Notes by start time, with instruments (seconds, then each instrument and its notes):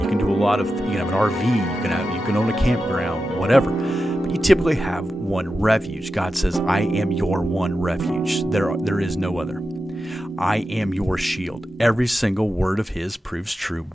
Already playing: tine electric piano A4
0.03 tine electric piano G#3 A#3 C#4 F#4 A#4, analog synth pad G#3 B3 F#5 A#5 C#6
0.10 tine electric piano B3
2.54 tine electric piano C#5
2.81 tine electric piano B4
3.31 tine electric piano A#4
3.53 tine electric piano F3 C4 D4 E4 G4
6.53 tine electric piano F3 C4 D4 E4 G4
8.00 tine electric piano E3 B3
8.05 tine electric piano C#4 D#4
8.09 tine electric piano F#4